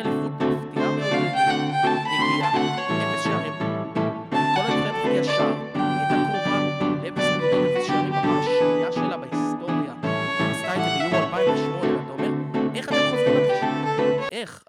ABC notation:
X:1
M:4/4
L:1/16
Q:"Swing" 1/4=168
K:G
V:1 name="Fiddle"
z8 c2 d2 =f2 g2 | f2 g2 a2 b2 c'2 a2 f2 ^c2- | ^c8 z8 | a2 f2 d2 A2 B2 d2 z4 |
g6 d6 z4 | d2 B4 F2 G2 G2 A2 B2- | B2 z12 z2 | ^c6 e2 f2 e2 c2 B2 |
A4 z12 | d2 B4 G2 A2 A2 B2 ^c2 |]
V:2 name="Hollow-body jazz guitar"
[D,A,CFA]2 z2 [D,A,CFA] z3 [D,A,CFA]2 z2 [D,A,CFA] z3 | [D,A,CFA]2 z2 [D,A,CFA] z3 [D,A,CFA]2 z2 [D,A,CFA] z3 | [A,,E,G,^CEA]2 z2 [A,,E,G,CEA] z3 [A,,E,G,CEA]2 z2 [A,,E,G,CEA] z3 | [D,A,CFA]2 z2 [D,A,CFA] z3 [D,A,CFA]2 z2 [D,A,CFA] z3 |
[G,,D,F,B,DG]2 z2 [G,,D,F,B,DG] z3 [G,,D,F,B,DG]2 z2 [G,,D,F,B,DG] z3 | [G,,D,F,B,DG]2 z2 [G,,D,F,B,DG] z3 [G,,D,F,B,DG]2 z2 [G,,D,F,B,DG] z3 | [E,B,D^G]2 z2 [E,B,DG] z3 [E,B,DG]2 z2 [E,B,DG] z3 | [A,,E,G,^CEA]2 z2 [A,,E,G,CEA] z3 [A,,E,G,CEA]2 z2 [A,,E,G,CEA] z3 |
[D,A,CFA]2 z2 [D,A,CFA] z3 [D,A,CFA]2 z2 [D,A,CFA] z3 | [D,A,CFA]2 z2 [D,A,CFA] z3 [D,A,CFA]2 z2 [D,A,CFA] z3 |]